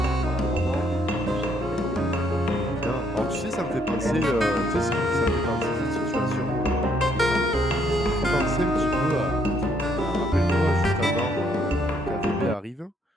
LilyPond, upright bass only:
\new Staff \with { instrumentName = "Upright bass" } { \clef bass \time 4/4 \key bes \minor \tempo 4 = 172 c,4. f,4. bes,,4~ | bes,,4. f,4. bes,,4~ | bes,,4. f,,4. bes,,4~ | bes,,4. f,4. ees,4~ |
ees,4. aes,,4 c,8 des,4~ | des,4. des,4. aes,,4~ | aes,,4. ees,4 c,8 bes,,4~ | bes,,4. f,4. g,4~ |
g,4. d,4 e,8 ges,4 | }